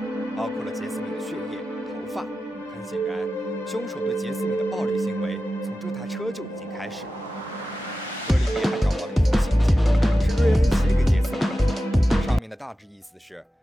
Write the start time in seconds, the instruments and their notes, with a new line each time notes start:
Already playing: string section A3 C4 D4 A4 B4
2.57 string section G3 C5
2.92 vibraphone A4
3.01 vibraphone A4
3.27 vibraphone C5
3.96 vibraphone A4
4.40 vibraphone A4
4.74 vibraphone A4
5.52 riser
8.30 analog synth bass A1, string section G3 C4 D4 B4, kick, closed hi-hat, crash, tambourine
8.47 vibraphone A4, cross-stick, closed hi-hat, tambourine
8.56 vibraphone A4, cross-stick, snare
8.64 snare, closed hi-hat, tambourine
8.73 cross-stick, snare
8.81 analog synth bass G1, cross-stick, closed hi-hat, tambourine
8.90 snare, tambourine
8.98 closed hi-hat, tambourine
9.16 analog synth bass A1, kick, closed hi-hat
9.25 vibraphone C5, tambourine
9.33 analog synth bass E1, snare, closed hi-hat, tambourine
9.51 analog synth bass A1, closed hi-hat
9.59 snare
9.68 kick, closed hi-hat, tambourine
9.77 snare
9.86 vibraphone D5, cross-stick, snare, closed hi-hat, tambourine
9.95 cross-stick, closed hi-hat
10.03 snare, closed hi-hat, tambourine
10.12 cross-stick
10.20 analog synth bass G1, kick, closed hi-hat, open hi-hat, tambourine
10.29 snare, tambourine
10.38 analog synth bass D2, closed hi-hat, open hi-hat, tambourine
10.55 analog synth bass E1, kick, closed hi-hat
10.64 tambourine
10.72 snare, closed hi-hat, tambourine
10.89 closed hi-hat
11.07 analog synth bass A1, string section E4, kick, closed hi-hat, tambourine
11.24 cross-stick, closed hi-hat, tambourine
11.33 cross-stick, snare
11.41 snare, closed hi-hat, tambourine
11.51 cross-stick, snare
11.59 analog synth bass G1, cross-stick, closed hi-hat, tambourine
11.68 snare, tambourine
11.76 closed hi-hat, tambourine
11.94 analog synth bass A1, kick, closed hi-hat
12.03 tambourine
12.10 analog synth bass E1, snare, closed hi-hat, tambourine
12.28 analog synth bass A1, closed hi-hat